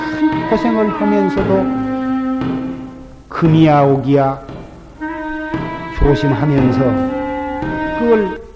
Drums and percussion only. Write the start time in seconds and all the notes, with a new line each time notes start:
0.32 frame drum
1.37 frame drum
2.41 frame drum
3.45 frame drum
4.49 frame drum
5.54 frame drum
6.58 frame drum
7.62 frame drum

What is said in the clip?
그 고생을 하면서도 금이야 오기야 조심하면서 그걸